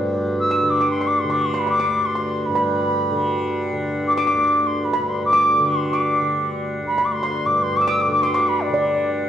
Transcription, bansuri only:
0, 0, Header, 1, 2, 480
1, 0, Start_track
1, 0, Tempo, 500000
1, 8914, End_track
2, 0, Start_track
2, 0, Title_t, "Bansuri"
2, 0, Program_c, 0, 73
2, 378, Note_on_c, 0, 88, 81
2, 667, Note_on_c, 0, 86, 75
2, 682, Note_off_c, 0, 88, 0
2, 859, Note_off_c, 0, 86, 0
2, 865, Note_on_c, 0, 84, 72
2, 1026, Note_on_c, 0, 86, 79
2, 1041, Note_off_c, 0, 84, 0
2, 1148, Note_on_c, 0, 84, 67
2, 1162, Note_off_c, 0, 86, 0
2, 1257, Note_on_c, 0, 86, 80
2, 1271, Note_off_c, 0, 84, 0
2, 1359, Note_on_c, 0, 84, 77
2, 1373, Note_off_c, 0, 86, 0
2, 1487, Note_on_c, 0, 83, 74
2, 1502, Note_off_c, 0, 84, 0
2, 1624, Note_off_c, 0, 83, 0
2, 1631, Note_on_c, 0, 86, 82
2, 1970, Note_on_c, 0, 84, 73
2, 1984, Note_off_c, 0, 86, 0
2, 2356, Note_on_c, 0, 83, 72
2, 2370, Note_off_c, 0, 84, 0
2, 3470, Note_off_c, 0, 83, 0
2, 3909, Note_on_c, 0, 86, 89
2, 3984, Note_off_c, 0, 86, 0
2, 3990, Note_on_c, 0, 86, 90
2, 4478, Note_on_c, 0, 84, 76
2, 4492, Note_off_c, 0, 86, 0
2, 4651, Note_on_c, 0, 83, 67
2, 4666, Note_off_c, 0, 84, 0
2, 4876, Note_on_c, 0, 84, 72
2, 4890, Note_off_c, 0, 83, 0
2, 5035, Note_off_c, 0, 84, 0
2, 5042, Note_on_c, 0, 86, 95
2, 5488, Note_on_c, 0, 84, 77
2, 5503, Note_off_c, 0, 86, 0
2, 5619, Note_on_c, 0, 86, 75
2, 5633, Note_off_c, 0, 84, 0
2, 6207, Note_off_c, 0, 86, 0
2, 6596, Note_on_c, 0, 83, 81
2, 6763, Note_on_c, 0, 86, 58
2, 6777, Note_off_c, 0, 83, 0
2, 6834, Note_on_c, 0, 84, 87
2, 6849, Note_off_c, 0, 86, 0
2, 7159, Note_on_c, 0, 86, 82
2, 7174, Note_off_c, 0, 84, 0
2, 7320, Note_on_c, 0, 84, 89
2, 7334, Note_off_c, 0, 86, 0
2, 7455, Note_on_c, 0, 86, 90
2, 7469, Note_off_c, 0, 84, 0
2, 7578, Note_on_c, 0, 88, 90
2, 7592, Note_off_c, 0, 86, 0
2, 7684, Note_on_c, 0, 86, 82
2, 7699, Note_off_c, 0, 88, 0
2, 7780, Note_off_c, 0, 86, 0
2, 7786, Note_on_c, 0, 86, 94
2, 7892, Note_on_c, 0, 84, 88
2, 7907, Note_off_c, 0, 86, 0
2, 8009, Note_on_c, 0, 86, 82
2, 8024, Note_off_c, 0, 84, 0
2, 8143, Note_on_c, 0, 83, 83
2, 8157, Note_off_c, 0, 86, 0
2, 8277, Note_on_c, 0, 74, 74
2, 8292, Note_off_c, 0, 83, 0
2, 8914, Note_off_c, 0, 74, 0
2, 8914, End_track
0, 0, End_of_file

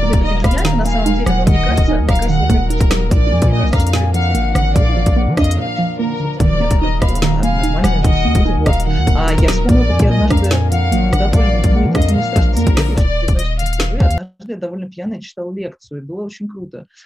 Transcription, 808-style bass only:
0, 0, Header, 1, 2, 480
1, 0, Start_track
1, 0, Key_signature, -6, "minor"
1, 0, Tempo, 410959
1, 1716, Time_signature, 4, 2, 24, 8
1, 16561, End_track
2, 0, Start_track
2, 0, Title_t, "808-style bass"
2, 0, Program_c, 0, 38
2, 36, Note_on_c, 0, 26, 100
2, 150, Note_off_c, 0, 26, 0
2, 156, Note_on_c, 0, 27, 101
2, 502, Note_off_c, 0, 27, 0
2, 516, Note_on_c, 0, 27, 102
2, 1438, Note_off_c, 0, 27, 0
2, 1476, Note_on_c, 0, 27, 105
2, 1706, Note_off_c, 0, 27, 0
2, 1717, Note_on_c, 0, 27, 107
2, 1956, Note_on_c, 0, 39, 104
2, 1973, Note_off_c, 0, 27, 0
2, 2070, Note_off_c, 0, 39, 0
2, 2076, Note_on_c, 0, 26, 107
2, 2317, Note_on_c, 0, 39, 104
2, 2334, Note_off_c, 0, 26, 0
2, 2430, Note_off_c, 0, 39, 0
2, 2436, Note_on_c, 0, 27, 106
2, 2797, Note_on_c, 0, 39, 100
2, 2814, Note_off_c, 0, 27, 0
2, 2910, Note_off_c, 0, 39, 0
2, 2915, Note_on_c, 0, 27, 108
2, 3261, Note_off_c, 0, 27, 0
2, 3276, Note_on_c, 0, 27, 104
2, 3622, Note_off_c, 0, 27, 0
2, 3636, Note_on_c, 0, 34, 109
2, 3875, Note_on_c, 0, 41, 100
2, 3893, Note_off_c, 0, 34, 0
2, 3990, Note_off_c, 0, 41, 0
2, 3995, Note_on_c, 0, 46, 106
2, 4235, Note_on_c, 0, 35, 100
2, 4252, Note_off_c, 0, 46, 0
2, 4350, Note_off_c, 0, 35, 0
2, 4356, Note_on_c, 0, 41, 104
2, 5075, Note_on_c, 0, 32, 102
2, 5093, Note_off_c, 0, 41, 0
2, 5304, Note_off_c, 0, 32, 0
2, 5315, Note_on_c, 0, 32, 109
2, 5546, Note_off_c, 0, 32, 0
2, 5556, Note_on_c, 0, 34, 106
2, 5795, Note_on_c, 0, 32, 101
2, 5812, Note_off_c, 0, 34, 0
2, 5909, Note_off_c, 0, 32, 0
2, 5916, Note_on_c, 0, 34, 101
2, 6155, Note_on_c, 0, 53, 103
2, 6172, Note_off_c, 0, 34, 0
2, 6269, Note_off_c, 0, 53, 0
2, 6276, Note_on_c, 0, 41, 106
2, 6506, Note_off_c, 0, 41, 0
2, 7476, Note_on_c, 0, 27, 112
2, 7715, Note_on_c, 0, 26, 102
2, 7733, Note_off_c, 0, 27, 0
2, 7830, Note_off_c, 0, 26, 0
2, 7836, Note_on_c, 0, 27, 99
2, 8182, Note_off_c, 0, 27, 0
2, 8197, Note_on_c, 0, 27, 106
2, 9118, Note_off_c, 0, 27, 0
2, 9155, Note_on_c, 0, 27, 109
2, 9386, Note_off_c, 0, 27, 0
2, 9396, Note_on_c, 0, 27, 108
2, 9636, Note_on_c, 0, 39, 100
2, 9654, Note_off_c, 0, 27, 0
2, 9750, Note_off_c, 0, 39, 0
2, 9755, Note_on_c, 0, 26, 103
2, 9996, Note_on_c, 0, 39, 97
2, 10014, Note_off_c, 0, 26, 0
2, 10110, Note_off_c, 0, 39, 0
2, 10117, Note_on_c, 0, 27, 106
2, 10476, Note_on_c, 0, 39, 101
2, 10494, Note_off_c, 0, 27, 0
2, 10590, Note_off_c, 0, 39, 0
2, 10596, Note_on_c, 0, 27, 106
2, 10941, Note_off_c, 0, 27, 0
2, 10957, Note_on_c, 0, 27, 106
2, 11302, Note_off_c, 0, 27, 0
2, 11316, Note_on_c, 0, 34, 106
2, 11556, Note_on_c, 0, 41, 102
2, 11573, Note_off_c, 0, 34, 0
2, 11670, Note_off_c, 0, 41, 0
2, 11676, Note_on_c, 0, 46, 108
2, 11915, Note_on_c, 0, 35, 104
2, 11933, Note_off_c, 0, 46, 0
2, 12030, Note_off_c, 0, 35, 0
2, 12036, Note_on_c, 0, 41, 105
2, 12755, Note_on_c, 0, 32, 99
2, 12773, Note_off_c, 0, 41, 0
2, 12984, Note_off_c, 0, 32, 0
2, 12995, Note_on_c, 0, 32, 107
2, 13226, Note_off_c, 0, 32, 0
2, 13236, Note_on_c, 0, 34, 108
2, 13477, Note_on_c, 0, 32, 100
2, 13494, Note_off_c, 0, 34, 0
2, 13590, Note_off_c, 0, 32, 0
2, 13596, Note_on_c, 0, 34, 105
2, 13835, Note_on_c, 0, 53, 99
2, 13853, Note_off_c, 0, 34, 0
2, 13950, Note_off_c, 0, 53, 0
2, 13957, Note_on_c, 0, 41, 103
2, 14187, Note_off_c, 0, 41, 0
2, 14435, Note_on_c, 0, 34, 107
2, 14675, Note_on_c, 0, 41, 99
2, 14692, Note_off_c, 0, 34, 0
2, 14789, Note_off_c, 0, 41, 0
2, 14796, Note_on_c, 0, 34, 110
2, 15036, Note_on_c, 0, 35, 100
2, 15054, Note_off_c, 0, 34, 0
2, 15150, Note_off_c, 0, 35, 0
2, 15155, Note_on_c, 0, 27, 105
2, 15396, Note_on_c, 0, 26, 101
2, 15414, Note_off_c, 0, 27, 0
2, 15510, Note_off_c, 0, 26, 0
2, 15515, Note_on_c, 0, 27, 101
2, 16322, Note_off_c, 0, 27, 0
2, 16356, Note_on_c, 0, 39, 102
2, 16561, Note_off_c, 0, 39, 0
2, 16561, End_track
0, 0, End_of_file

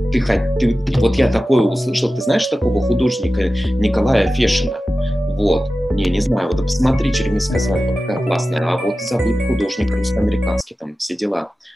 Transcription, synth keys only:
0, 0, Header, 1, 2, 480
1, 0, Start_track
1, 0, Key_signature, 3, "minor"
1, 0, Tempo, 410959
1, 1136, Time_signature, 4, 2, 24, 8
1, 12388, End_track
2, 0, Start_track
2, 0, Title_t, "Synth keys"
2, 0, Program_c, 0, 88
2, 55, Note_on_c, 0, 71, 70
2, 146, Note_off_c, 0, 71, 0
2, 416, Note_on_c, 0, 73, 81
2, 598, Note_off_c, 0, 73, 0
2, 656, Note_on_c, 0, 69, 77
2, 1107, Note_off_c, 0, 69, 0
2, 1136, Note_on_c, 0, 71, 80
2, 1318, Note_off_c, 0, 71, 0
2, 1376, Note_on_c, 0, 73, 77
2, 1558, Note_off_c, 0, 73, 0
2, 1616, Note_on_c, 0, 74, 80
2, 1954, Note_off_c, 0, 74, 0
2, 1976, Note_on_c, 0, 76, 70
2, 2540, Note_off_c, 0, 76, 0
2, 2575, Note_on_c, 0, 74, 83
2, 2758, Note_off_c, 0, 74, 0
2, 2816, Note_on_c, 0, 73, 69
2, 2998, Note_off_c, 0, 73, 0
2, 3056, Note_on_c, 0, 71, 102
2, 3238, Note_off_c, 0, 71, 0
2, 3296, Note_on_c, 0, 73, 99
2, 3478, Note_off_c, 0, 73, 0
2, 3536, Note_on_c, 0, 71, 81
2, 3875, Note_off_c, 0, 71, 0
2, 3896, Note_on_c, 0, 71, 77
2, 4460, Note_off_c, 0, 71, 0
2, 4495, Note_on_c, 0, 73, 79
2, 4678, Note_off_c, 0, 73, 0
2, 4736, Note_on_c, 0, 74, 81
2, 4918, Note_off_c, 0, 74, 0
2, 4976, Note_on_c, 0, 78, 84
2, 5159, Note_off_c, 0, 78, 0
2, 5215, Note_on_c, 0, 71, 83
2, 5398, Note_off_c, 0, 71, 0
2, 5456, Note_on_c, 0, 73, 82
2, 5794, Note_off_c, 0, 73, 0
2, 5816, Note_on_c, 0, 74, 80
2, 6380, Note_off_c, 0, 74, 0
2, 6416, Note_on_c, 0, 73, 92
2, 6598, Note_off_c, 0, 73, 0
2, 6655, Note_on_c, 0, 71, 86
2, 6838, Note_off_c, 0, 71, 0
2, 6896, Note_on_c, 0, 69, 90
2, 7078, Note_off_c, 0, 69, 0
2, 7136, Note_on_c, 0, 71, 79
2, 7318, Note_off_c, 0, 71, 0
2, 7376, Note_on_c, 0, 69, 86
2, 7714, Note_off_c, 0, 69, 0
2, 7736, Note_on_c, 0, 71, 72
2, 7827, Note_off_c, 0, 71, 0
2, 8097, Note_on_c, 0, 73, 84
2, 8279, Note_off_c, 0, 73, 0
2, 8337, Note_on_c, 0, 69, 75
2, 8788, Note_off_c, 0, 69, 0
2, 8816, Note_on_c, 0, 71, 82
2, 8998, Note_off_c, 0, 71, 0
2, 9057, Note_on_c, 0, 73, 80
2, 9239, Note_off_c, 0, 73, 0
2, 9298, Note_on_c, 0, 74, 79
2, 9635, Note_off_c, 0, 74, 0
2, 9657, Note_on_c, 0, 76, 70
2, 10221, Note_off_c, 0, 76, 0
2, 10256, Note_on_c, 0, 74, 85
2, 10438, Note_off_c, 0, 74, 0
2, 10496, Note_on_c, 0, 73, 69
2, 10678, Note_off_c, 0, 73, 0
2, 10737, Note_on_c, 0, 71, 102
2, 10919, Note_off_c, 0, 71, 0
2, 10976, Note_on_c, 0, 73, 99
2, 11158, Note_off_c, 0, 73, 0
2, 11217, Note_on_c, 0, 71, 76
2, 11555, Note_off_c, 0, 71, 0
2, 11577, Note_on_c, 0, 71, 73
2, 12140, Note_off_c, 0, 71, 0
2, 12176, Note_on_c, 0, 73, 78
2, 12358, Note_off_c, 0, 73, 0
2, 12388, End_track
0, 0, End_of_file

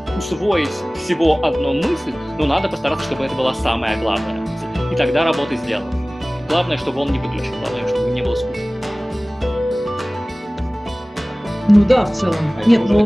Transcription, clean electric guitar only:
0, 0, Header, 1, 2, 480
1, 0, Start_track
1, 0, Key_signature, 2, "major"
1, 0, Tempo, 583658
1, 62, Time_signature, 4, 2, 24, 8
1, 10692, End_track
2, 0, Start_track
2, 0, Title_t, "Clean electric guitar"
2, 0, Program_c, 0, 27
2, 60, Note_on_c, 0, 76, 96
2, 187, Note_off_c, 0, 76, 0
2, 426, Note_on_c, 0, 74, 81
2, 533, Note_off_c, 0, 74, 0
2, 539, Note_on_c, 0, 71, 82
2, 769, Note_off_c, 0, 71, 0
2, 788, Note_on_c, 0, 69, 72
2, 911, Note_off_c, 0, 69, 0
2, 1272, Note_on_c, 0, 71, 72
2, 1394, Note_off_c, 0, 71, 0
2, 1505, Note_on_c, 0, 71, 77
2, 1855, Note_off_c, 0, 71, 0
2, 2120, Note_on_c, 0, 69, 63
2, 2222, Note_off_c, 0, 69, 0
2, 2364, Note_on_c, 0, 74, 74
2, 2464, Note_off_c, 0, 74, 0
2, 2707, Note_on_c, 0, 71, 77
2, 3057, Note_off_c, 0, 71, 0
2, 3192, Note_on_c, 0, 69, 64
2, 3315, Note_off_c, 0, 69, 0
2, 3910, Note_on_c, 0, 76, 94
2, 4035, Note_off_c, 0, 76, 0
2, 4280, Note_on_c, 0, 74, 88
2, 4383, Note_off_c, 0, 74, 0
2, 4393, Note_on_c, 0, 71, 82
2, 4634, Note_off_c, 0, 71, 0
2, 4634, Note_on_c, 0, 69, 80
2, 4757, Note_off_c, 0, 69, 0
2, 5111, Note_on_c, 0, 71, 78
2, 5235, Note_off_c, 0, 71, 0
2, 5343, Note_on_c, 0, 71, 78
2, 5695, Note_off_c, 0, 71, 0
2, 5955, Note_on_c, 0, 69, 65
2, 6060, Note_off_c, 0, 69, 0
2, 6194, Note_on_c, 0, 74, 71
2, 6299, Note_off_c, 0, 74, 0
2, 6542, Note_on_c, 0, 71, 74
2, 6894, Note_off_c, 0, 71, 0
2, 7026, Note_on_c, 0, 69, 71
2, 7152, Note_off_c, 0, 69, 0
2, 7747, Note_on_c, 0, 76, 95
2, 7871, Note_off_c, 0, 76, 0
2, 8120, Note_on_c, 0, 74, 84
2, 8221, Note_off_c, 0, 74, 0
2, 8225, Note_on_c, 0, 71, 80
2, 8453, Note_off_c, 0, 71, 0
2, 8458, Note_on_c, 0, 69, 79
2, 8586, Note_off_c, 0, 69, 0
2, 8944, Note_on_c, 0, 71, 77
2, 9069, Note_off_c, 0, 71, 0
2, 9189, Note_on_c, 0, 71, 81
2, 9535, Note_off_c, 0, 71, 0
2, 9791, Note_on_c, 0, 69, 69
2, 9895, Note_off_c, 0, 69, 0
2, 10029, Note_on_c, 0, 74, 80
2, 10133, Note_off_c, 0, 74, 0
2, 10380, Note_on_c, 0, 71, 73
2, 10692, Note_off_c, 0, 71, 0
2, 10692, End_track
0, 0, End_of_file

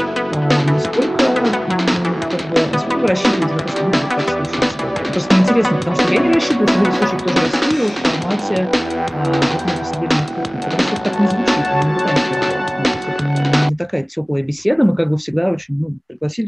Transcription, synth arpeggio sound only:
0, 0, Header, 1, 2, 480
1, 0, Start_track
1, 0, Tempo, 342857
1, 1186, Time_signature, 4, 2, 24, 8
1, 19169, End_track
2, 0, Start_track
2, 0, Title_t, "Synth arpeggio sound"
2, 0, Program_c, 0, 84
2, 226, Note_on_c, 0, 59, 85
2, 278, Note_off_c, 0, 59, 0
2, 706, Note_on_c, 0, 59, 106
2, 758, Note_off_c, 0, 59, 0
2, 945, Note_on_c, 0, 52, 76
2, 1033, Note_off_c, 0, 52, 0
2, 1186, Note_on_c, 0, 52, 84
2, 1273, Note_off_c, 0, 52, 0
2, 1665, Note_on_c, 0, 64, 79
2, 1753, Note_off_c, 0, 64, 0
2, 1905, Note_on_c, 0, 59, 78
2, 1993, Note_off_c, 0, 59, 0
2, 2145, Note_on_c, 0, 59, 84
2, 2198, Note_off_c, 0, 59, 0
2, 2385, Note_on_c, 0, 54, 104
2, 2473, Note_off_c, 0, 54, 0
2, 2625, Note_on_c, 0, 54, 78
2, 2678, Note_off_c, 0, 54, 0
2, 2865, Note_on_c, 0, 52, 102
2, 2953, Note_off_c, 0, 52, 0
2, 3105, Note_on_c, 0, 52, 83
2, 3193, Note_off_c, 0, 52, 0
2, 3584, Note_on_c, 0, 64, 76
2, 3672, Note_off_c, 0, 64, 0
2, 3825, Note_on_c, 0, 59, 82
2, 3913, Note_off_c, 0, 59, 0
2, 4066, Note_on_c, 0, 59, 84
2, 4118, Note_off_c, 0, 59, 0
2, 4546, Note_on_c, 0, 59, 104
2, 4598, Note_off_c, 0, 59, 0
2, 4785, Note_on_c, 0, 52, 74
2, 4873, Note_off_c, 0, 52, 0
2, 5026, Note_on_c, 0, 52, 81
2, 5113, Note_off_c, 0, 52, 0
2, 5506, Note_on_c, 0, 64, 80
2, 5593, Note_off_c, 0, 64, 0
2, 5746, Note_on_c, 0, 59, 81
2, 5833, Note_off_c, 0, 59, 0
2, 5986, Note_on_c, 0, 59, 87
2, 6038, Note_off_c, 0, 59, 0
2, 6466, Note_on_c, 0, 59, 100
2, 6518, Note_off_c, 0, 59, 0
2, 6706, Note_on_c, 0, 52, 76
2, 6793, Note_off_c, 0, 52, 0
2, 6946, Note_on_c, 0, 52, 83
2, 7033, Note_off_c, 0, 52, 0
2, 7426, Note_on_c, 0, 64, 78
2, 7513, Note_off_c, 0, 64, 0
2, 7666, Note_on_c, 0, 59, 77
2, 7753, Note_off_c, 0, 59, 0
2, 7906, Note_on_c, 0, 59, 86
2, 7958, Note_off_c, 0, 59, 0
2, 8386, Note_on_c, 0, 59, 102
2, 8438, Note_off_c, 0, 59, 0
2, 8626, Note_on_c, 0, 52, 76
2, 8713, Note_off_c, 0, 52, 0
2, 8866, Note_on_c, 0, 52, 84
2, 8953, Note_off_c, 0, 52, 0
2, 9346, Note_on_c, 0, 64, 79
2, 9433, Note_off_c, 0, 64, 0
2, 9587, Note_on_c, 0, 59, 79
2, 9673, Note_off_c, 0, 59, 0
2, 9827, Note_on_c, 0, 59, 88
2, 9879, Note_off_c, 0, 59, 0
2, 10306, Note_on_c, 0, 59, 100
2, 10358, Note_off_c, 0, 59, 0
2, 10547, Note_on_c, 0, 52, 75
2, 10633, Note_off_c, 0, 52, 0
2, 19169, End_track
0, 0, End_of_file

